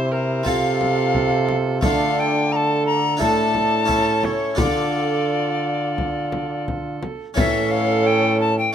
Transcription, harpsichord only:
Already playing: C3 C4 E4 G4
0.43 C3 C4 F4 A4
1.81 D3 A3 F4
3.17 A2 D4 E4 A4
3.85 C#4 E4 A4
4.55 D3 D4 F4 A4
7.34 A2 E3 C#4 A4

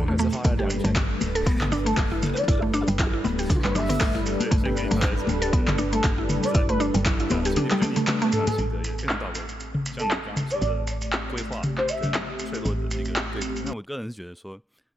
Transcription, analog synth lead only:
1.86 A4
2.37 D5
2.48 D5
3.65 B4
3.75 E5
5.93 A4
6.44 D5
6.54 D5
6.69 B4
8.33 A4
8.47 A4
9.99 A4
10.51 D5
10.62 D5
11.78 C5
11.89 E5

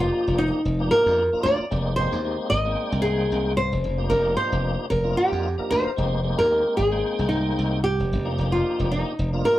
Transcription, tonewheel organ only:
Already playing: F3 A#3 D4 D#4 G4
0.79 F3 A#3 D4 D#4 G4
1.33 F3 A#3 D4 D#4 F4
1.71 G#3 A#3 C4 D#4 G4
1.98 G#3 A#3 C4 D#4 G4
2.25 G#3 A#3 C4 D#4 G4
2.65 G#3 A#3 C4 D#4 G5
3.98 F3 A#3 D4 D#4 G4
5.04 F3 A#3 D4 D#4 F4
5.58 F3 A#3 D4 D#4 A#4
5.97 G#3 A#3 C4 D#4 G4
6.23 G#3 A#3 C4 D#4 G4
6.50 G#3 A#3 C4 D#4 G4
6.91 G#3 A#3 C4 D#4 G5
8.24 F3 A#3 D4 D#4 G4
9.33 F3 A#3 D4 D#4 F4

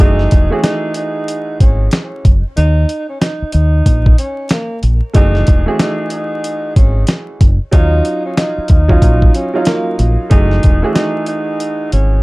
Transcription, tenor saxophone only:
0.00 D#4
0.52 C#4
0.62 D#4
0.96 D#4
1.60 C#4
2.57 D#4
3.09 C#4
3.20 D#4
3.53 D#4
4.18 C#4
4.51 A#3
5.15 D#4
5.67 C#4
5.80 D#4
6.11 D#4
6.76 C#4
7.73 D#4
8.26 C#4
8.37 D#4
8.70 D#4
9.35 C#4
9.66 A#3
10.30 D#4
10.84 C#4
10.95 D#4
11.28 D#4
11.93 C#4

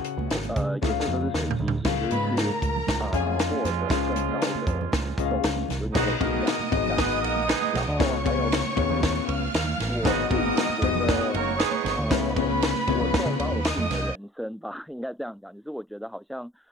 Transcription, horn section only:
2.87 F3 G#3 C#4 F4
5.93 F#3 B3 D#4 F#4
6.19 A#3 D#4 F#4 A#4
6.96 B3 F#4 G#4 B4
7.22 A#3 D#4 F#4 A#4
7.47 G#3 B3 D#4 G#4
10.04 F#3 B3 D#4 F#4
10.30 A#3 D#4 F#4 A#4
11.07 B3 F#4 G#4 B4
11.33 A#3 D#4 F#4 A#4
11.58 G#3 B3 D#4 G#4

